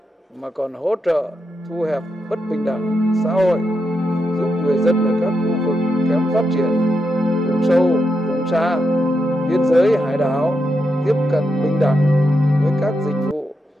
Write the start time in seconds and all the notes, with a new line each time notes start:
1.00 F3
1.19 A3
1.49 A4
2.70 C4
3.56 C5
8.86 D3
9.14 G3
10.45 G4